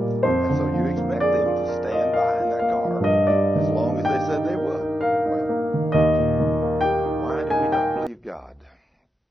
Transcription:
0.00 0.20 D#2 soft
0.00 0.24 A#2 soft
0.00 0.15 G3 soft
0.00 0.28 A#3 soft
0.00 0.28 G4 soft
0.00 0.24 D5 soft
0.00 0.27 D#5 medium
0.23 3.04 F2 soft
0.23 1.21 C5 medium
0.50 0.88 D3 soft
0.73 1.12 F3 soft
0.97 1.36 A#3 soft
1.20 1.61 G#4 soft
1.20 1.93 D5 medium
1.46 1.84 F4 soft
1.68 2.07 A#4 soft
1.92 2.31 F4 soft
1.92 2.16 D#5 soft
2.13 2.53 A#4 soft
2.13 2.58 F5 medium
2.40 2.76 F4 soft
2.59 2.98 A#3 soft
2.59 3.06 F5 medium
2.85 3.08 F3 soft
3.00 5.87 G2 soft
3.00 3.30 D#5 medium
3.27 3.72 G3 soft
3.27 4.07 D5 medium
3.55 3.98 D#3 soft
3.82 4.23 A#3 soft
4.05 4.47 G4 soft
4.05 5.02 G5 medium
4.32 4.71 D#4 soft
4.57 4.95 A#4 soft
4.80 5.18 D#4 soft
5.01 5.40 A#4 soft
5.01 5.93 F5 medium
5.26 5.63 D#4 soft
5.49 5.86 A#3 soft
5.74 5.96 D#3 soft
5.92 8.07 D#2 soft
5.92 6.83 D#5 medium
6.18 6.53 A#2 soft
6.40 6.76 D#3 soft
6.62 6.98 A#3 soft
6.81 7.20 G4 soft
6.81 7.50 G5 medium
7.06 7.42 D#4 soft
7.29 7.66 A#4 soft
7.50 7.88 D#4 soft
7.50 7.74 G#5 medium
7.72 8.07 A#4 soft
7.72 8.07 G5 medium
7.96 8.07 D#4 soft

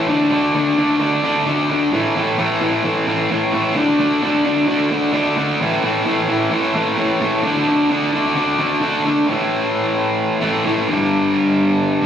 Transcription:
0.08 0.29 D3 medium
0.08 0.30 A3 medium
0.08 0.30 D4 medium
0.30 0.54 D3 medium
0.30 0.55 A3 medium
0.30 0.55 D4 medium
0.55 0.76 D3 medium
0.55 0.78 A3 medium
0.55 0.78 D4 medium
0.77 0.99 D3 medium
0.77 1.01 A3 medium
0.77 1.01 D4 medium
1.00 1.22 D3 medium
1.00 1.23 A3 medium
1.00 1.23 D4 medium
1.23 1.44 D3 medium
1.23 1.46 A3 medium
1.23 1.46 D4 medium
1.46 1.68 D3 medium
1.46 1.70 A3 medium
1.46 1.70 D4 loud
1.69 1.91 D3 medium
1.69 1.93 A3 medium
1.69 1.92 D4 medium
1.92 2.14 A2 medium
1.92 2.15 E3 medium
1.92 2.16 A3 medium
2.16 2.37 A2 medium
2.16 2.37 E3 medium
2.16 2.39 A3 medium
2.38 2.60 A2 medium
2.38 2.61 E3 medium
2.38 2.62 A3 medium
2.61 2.82 A2 medium
2.61 2.83 E3 medium
2.61 2.85 A3 medium
2.83 3.06 A2 medium
2.83 3.06 E3 medium
2.83 3.07 A3 loud
3.07 3.29 A2 medium
3.07 3.29 E3 medium
3.07 3.31 A3 medium
3.30 3.51 A2 medium
3.30 3.52 E3 loud
3.30 3.54 A3 loud
3.52 3.75 A2 medium
3.52 3.75 E3 medium
3.52 3.76 A3 medium
3.75 3.97 D3 medium
3.75 3.99 A3 medium
3.75 3.99 D4 loud
3.98 4.21 D3 medium
3.98 4.22 A3 medium
3.98 4.21 D4 medium
4.22 4.44 D3 medium
4.22 4.45 A3 medium
4.22 4.45 D4 loud
4.45 4.65 D3 medium
4.45 4.67 A3 medium
4.45 4.67 D4 medium
4.66 4.89 D3 medium
4.66 4.91 A3 loud
4.66 4.91 D4 loud
4.91 5.12 D3 medium
4.91 5.13 A3 medium
4.91 5.13 D4 medium
5.13 5.35 D3 medium
5.13 5.36 A3 loud
5.13 5.37 D4 loud
5.36 5.59 D3 medium
5.36 5.61 A3 medium
5.36 5.59 D4 medium
5.61 5.82 A2 medium
5.61 5.83 E3 medium
5.61 5.84 A3 loud
5.83 6.05 A2 medium
5.83 6.06 E3 medium
5.83 6.07 A3 medium
6.06 6.27 A2 loud
6.06 6.28 E3 medium
6.06 6.29 A3 loud
6.29 6.50 A2 medium
6.29 6.51 E3 medium
6.29 6.52 A3 medium
6.51 6.73 A2 medium
6.51 6.74 E3 medium
6.51 6.75 A3 medium
6.74 6.95 A2 medium
6.74 6.96 E3 medium
6.74 6.97 A3 loud
6.97 7.19 A2 loud
6.97 7.20 E3 loud
6.97 7.21 A3 loud
7.20 7.42 A2 medium
7.20 7.43 E3 medium
7.20 7.44 A3 medium
7.43 7.66 D3 medium
7.43 7.67 A3 medium
7.43 7.67 D4 loud
7.67 7.88 D3 medium
7.67 7.89 A3 medium
7.67 7.90 D4 medium
7.89 8.11 D3 medium
7.89 8.13 A3 medium
7.89 8.13 D4 loud
8.13 8.34 D3 medium
8.13 8.35 A3 medium
8.13 8.36 D4 medium
8.35 8.57 D3 medium
8.35 8.58 A3 medium
8.35 8.59 D4 loud
8.58 8.79 D3 medium
8.58 8.80 A3 medium
8.58 8.81 D4 medium
8.81 9.03 D3 medium
8.81 9.04 A3 loud
8.81 9.04 D4 loud
9.04 9.26 D3 medium
9.04 9.27 A3 medium
9.04 9.27 D4 medium
9.27 10.40 A2 medium
9.27 10.41 E3 medium
9.27 10.40 A3 medium
10.41 10.63 A2 medium
10.41 10.64 E3 medium
10.41 10.63 A3 medium
10.64 10.86 A2 medium
10.64 10.87 E3 medium
10.64 10.88 A3 medium
10.88 12.00 G2 medium
10.88 12.02 D3 loud
10.92 12.03 G3 loud
12.01 12.06 G2 medium

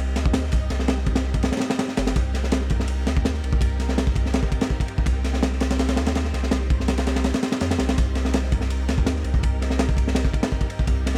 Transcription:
0.00 0.17 C2 loud
0.00 11.18 C4 medium
0.00 11.18 D#4 medium
0.00 11.18 G4 medium
0.00 2.15 D#5 medium
0.16 0.51 D2 medium
0.16 snare medium
0.16 ride medium
0.26 kick loud
0.33 snare loud
0.33 ride medium
0.44 snare soft
0.52 0.69 C2 medium
0.52 kick medium
0.52 ride medium
0.70 1.51 C2 medium
0.70 snare soft
0.70 ride medium
0.79 snare soft
0.88 snare loud
0.88 ride medium
0.98 snare soft
1.06 kick medium
1.06 ride medium
1.15 snare loud
1.15 ride medium
1.24 snare soft
1.34 kick medium
1.34 ride medium
1.43 snare loud
1.43 ride medium
1.52 snare medium
1.52 ride medium
1.57 snare medium
1.57 ride medium
1.60 snare loud
1.60 ride medium
1.70 snare loud
1.70 ride medium
1.79 snare loud
1.79 ride medium
1.88 snare medium
1.97 2.14 G1 loud
1.97 snare loud
1.97 ride medium
2.07 snare loud
2.07 ride medium
2.16 3.08 C2 loud
2.16 5.06 A#4 medium
2.16 kick loud
2.16 ride medium
2.34 snare soft
2.34 ride medium
2.44 snare soft
2.52 snare loud
2.52 ride medium
2.61 snare soft
2.70 kick loud
2.70 ride medium
2.80 snare medium
2.88 ride medium
3.07 3.42 D2 medium
3.07 snare medium
3.07 ride medium
3.17 kick loud
3.25 snare loud
3.25 ride medium
3.34 snare soft
3.44 3.60 C2 medium
3.44 ride medium
3.53 kick medium
3.61 4.42 C2 loud
3.61 kick loud
3.61 ride medium
3.79 snare soft
3.79 ride medium
3.89 snare soft
3.98 snare loud
3.98 ride medium
4.07 kick loud
4.16 kick medium
4.16 ride medium
4.26 snare medium
4.34 snare loud
4.34 ride medium
4.43 kick medium
4.52 kick medium
4.52 ride medium
4.61 snare loud
4.61 ride medium
4.70 kick medium
4.80 kick medium
4.80 ride medium
4.88 ride medium
4.98 kick loud
5.06 5.99 C2 loud
5.06 7.96 C5 medium
5.06 kick loud
5.06 ride medium
5.24 snare soft
5.24 ride medium
5.34 snare soft
5.43 snare loud
5.43 ride medium
5.53 snare soft
5.60 snare loud
5.60 ride medium
5.70 snare loud
5.70 ride medium
5.79 snare loud
5.79 ride medium
5.88 snare loud
5.88 ride medium
5.96 6.33 D2 medium
5.96 snare loud
5.96 ride medium
6.06 snare loud
6.06 ride medium
6.15 snare loud
6.15 ride medium
6.25 snare soft
6.33 6.50 C2 medium
6.33 snare soft
6.33 ride medium
6.43 snare soft
6.51 7.33 C2 loud
6.51 snare loud
6.51 ride medium
6.61 snare soft
6.70 kick medium
6.70 ride medium
6.80 snare soft
6.88 snare loud
6.88 ride medium
6.98 snare loud
6.98 ride medium
7.07 snare loud
7.07 ride medium
7.16 snare loud
7.16 ride medium
7.24 snare loud
7.24 ride medium
7.34 snare loud
7.34 ride medium
7.43 snare loud
7.43 ride medium
7.52 snare loud
7.52 ride medium
7.61 7.78 F2 medium
7.61 snare loud
7.61 ride medium
7.71 snare loud
7.71 ride medium
7.79 7.96 C2 medium
7.79 snare loud
7.79 ride medium
7.89 snare loud
7.89 ride medium
7.97 8.90 C2 loud
7.97 10.87 A#4 medium
7.97 kick loud
7.97 ride medium
8.15 snare soft
8.15 ride medium
8.25 snare soft
8.33 snare loud
8.33 ride medium
8.43 snare soft
8.52 kick medium
8.52 ride medium
8.61 snare medium
8.70 ride medium
8.88 9.24 D2 medium
8.88 snare medium
8.88 ride medium
8.98 kick medium
9.06 snare loud
9.06 ride medium
9.16 snare soft
9.24 9.41 C2 medium
9.24 ride medium
9.34 kick medium
9.43 10.24 C2 loud
9.43 kick loud
9.43 ride medium
9.61 snare soft
9.61 ride medium
9.70 snare soft
9.79 snare loud
9.79 ride medium
9.89 kick medium
9.97 kick loud
9.97 ride medium
10.07 snare medium
10.15 snare loud
10.15 ride medium
10.25 kick medium
10.34 kick medium
10.34 ride medium
10.43 snare loud
10.43 ride medium
10.52 kick medium
10.61 kick loud
10.61 ride medium
10.70 ride medium
10.79 kick medium
10.87 11.18 C2 loud
10.87 11.18 D5 medium
10.87 kick loud
10.87 ride medium
11.06 snare soft
11.06 ride medium
11.15 snare soft

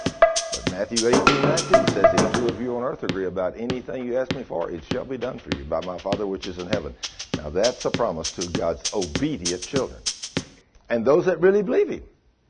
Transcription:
0.06 kick loud
0.06 shaker soft
0.22 low woodblock medium
0.36 shaker medium
0.53 shaker soft
0.67 kick loud
0.67 shaker soft
0.97 shaker medium
1.13 frame drum medium
1.13 shaker soft
1.27 kick loud
1.27 cross-stick medium
1.27 high tom medium
1.27 shaker soft
1.43 high tom medium
1.43 frame drum medium
1.57 shaker medium
1.74 mid tom medium
1.74 low woodblock medium
1.74 shaker soft
1.88 kick loud
1.88 mid tom medium
1.88 shaker soft
2.04 low woodblock medium
2.18 mid tom loud
2.18 frame drum medium
2.18 shaker medium
2.34 mid tom medium
2.34 shaker soft
2.49 kick medium
2.49 shaker soft
2.79 shaker medium
2.95 shaker soft
3.09 kick medium
3.09 shaker soft
3.40 shaker medium
3.56 shaker soft
3.70 kick medium
3.70 shaker soft
4.00 shaker medium
4.17 shaker soft
4.31 kick medium
4.61 shaker medium
4.77 shaker soft
4.91 kick medium
4.91 shaker soft
5.22 shaker medium
5.38 shaker soft
5.52 kick medium
5.52 shaker soft
5.82 shaker medium
5.99 shaker soft
6.12 kick loud
6.12 shaker soft
6.43 shaker medium
6.59 shaker soft
6.73 kick medium
6.73 shaker soft
7.03 shaker medium
7.20 shaker soft
7.34 kick loud
7.34 shaker soft
7.64 shaker medium
7.81 shaker soft
7.94 kick loud
7.94 shaker soft
8.25 shaker medium
8.41 shaker soft
8.55 kick loud
8.55 shaker soft
8.85 shaker medium
9.02 shaker soft
9.15 kick loud
9.15 shaker soft
9.46 shaker medium
9.62 shaker soft
9.76 kick medium
9.76 shaker soft
10.07 shaker medium
10.23 shaker soft
10.37 kick medium
10.37 shaker soft

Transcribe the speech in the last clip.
But Matthew 18:19 says, "If two of you on earth agree about anything you ask me for, it shall be done for you by my Father which is in heaven." Now that's a promise to God's obedient children, and those that really believe Him.